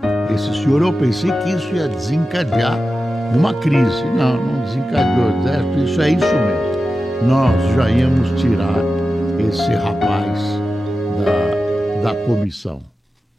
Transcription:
0.02 grand piano G#2 D#5, string section D#4 F#4 C#5, marimba G#4
0.24 marimba D#5
0.44 marimba F#5
0.65 marimba D#5
0.86 marimba G#4
1.08 marimba F#5
1.28 grand piano F#4 C#5 F#5, marimba D#5
1.50 marimba D#5
1.70 marimba G#4
1.90 marimba F#5
2.11 marimba D#5
2.31 marimba D#5
2.51 grand piano A#2 F5, string section A#3 F4, marimba A#4
2.72 marimba F5
2.93 marimba A#5
3.13 marimba F5
3.34 marimba A#4
3.54 marimba A#5
3.74 grand piano F4 A#4, marimba F5
3.95 marimba F5
4.15 marimba A#4
4.36 marimba A#5
4.56 marimba F5
4.77 marimba F5
4.96 grand piano F#2 F#5, marimba F#4, string section G#4 C#5
5.19 marimba C#5
5.39 marimba F#5
5.60 marimba C#5
5.80 marimba F#4
6.01 marimba F#5
6.21 grand piano G#4 A#4 D#5, marimba C#5
6.43 marimba C#5
6.64 marimba F#4
6.85 marimba F#5
7.06 marimba C#5
7.27 marimba C#5
7.46 grand piano F2 C#5, string section G#3, marimba C#4
7.70 marimba G#4
7.91 marimba C5
8.12 marimba G#4
8.34 marimba C#4
8.55 marimba C5
8.76 grand piano G#4 C#5, marimba G#4
8.98 marimba G#4
9.19 marimba C#4
9.39 marimba C5
9.59 marimba G#4, grand piano F5
9.81 marimba G#4
10.01 grand piano G#2 F#5, marimba G#4, string section G#4 C#5
10.23 marimba D#5
10.44 marimba F#5
10.65 marimba D#5
10.86 marimba G#4
11.07 marimba F#5
11.26 grand piano G#4 C#5 D#5, marimba D#5
11.48 marimba D#5
11.68 marimba G#4
11.89 marimba F#5
12.10 marimba D#5
12.31 marimba D#5

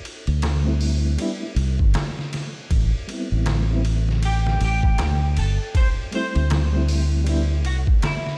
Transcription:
0.05 ride
0.27 fingered electric bass D2, ride
0.42 snare, ride, darbuka tek
0.63 reed electric piano G3 A3 C4
0.68 reed electric piano E4
0.81 open hi-hat
1.17 reed electric piano G3 B3 D4, ride
1.22 reed electric piano E4
1.56 fingered electric bass C2, ride
1.79 fingered electric bass G1, kick
1.94 snare, ride, darbuka tek
2.19 snare
2.33 snare, ride
2.71 fingered electric bass A1, kick, ride
3.07 reed electric piano G3 B3 C4, ride
3.12 reed electric piano E4
3.32 fingered electric bass A1
3.46 snare, ride, darbuka tek
3.69 reed electric piano G3 B3 C4
3.73 reed electric piano E4
3.85 ride
4.09 snare
4.23 clean electric guitar G4, ride
4.47 snare
4.61 fingered electric bass A1, clean electric guitar G4, ride
4.83 kick
4.98 fingered electric bass D2, snare, ride, darbuka tek
5.37 fingered electric bass G1, clean electric guitar A4, ride
5.75 clean electric guitar C5, kick, ride
6.11 reed electric piano G3 A3 C4, clean electric guitar C5, ride
6.16 reed electric piano E4
6.36 fingered electric bass D2, ride
6.50 snare, ride, darbuka tek
6.72 reed electric piano G3 A3 C4
6.77 reed electric piano E4
6.88 open hi-hat
7.24 reed electric piano G3 B3 D4, ride
7.29 reed electric piano E4
7.65 fingered electric bass C2, clean electric guitar F#4, ride
7.87 kick
8.02 clean electric guitar E4, snare, ride, darbuka tek
8.27 snare

